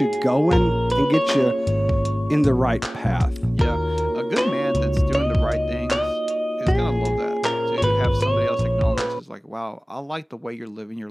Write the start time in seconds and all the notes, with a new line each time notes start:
Already playing: A#3 D#4 F#4 G#4 C#5 F5
0.13 closed hi-hat
0.50 A#1 A#3 C#4 F4 G#4 A#4 C#5, kick, closed hi-hat
0.90 B4, closed hi-hat
1.14 C#5
1.27 A#3 C#4 F4 G#4 C#5, clap, closed hi-hat
1.67 G#1, closed hi-hat
1.89 kick
2.05 closed hi-hat
2.44 A#1, closed hi-hat
2.82 muted picked electric bass stroke, clap, closed hi-hat
3.05 B1
3.20 kick, closed hi-hat
3.43 A#1
3.58 D#2 A#3 D#4 F4 F#4 A#4 C#5, kick, closed hi-hat
3.98 closed hi-hat
4.35 A#3 D#4 F4 F#4 C#5, clap, closed hi-hat
4.75 C#2, closed hi-hat
4.97 kick
5.13 D#5, closed hi-hat
5.35 kick
5.52 closed hi-hat
5.90 D#5, clap, closed hi-hat
6.28 closed hi-hat
6.65 A#1 A#3 C#4 F4 G#4 C#5, kick, closed hi-hat
7.05 closed hi-hat
7.42 A#2 C#4 F4 G#4 A#4 C5, clap, closed hi-hat
7.53 C#5
7.78 C#5
7.82 G#1 B4, closed hi-hat
8.04 kick
8.20 C#5, closed hi-hat
8.59 A#1, closed hi-hat
8.81 kick
8.97 B4, muted picked electric bass stroke, clap, closed hi-hat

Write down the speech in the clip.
you going and get you in the right path. Yeah. A good man that's doing the right things is going to love that. To have somebody else acknowledge is like, wow, I like the way you're living your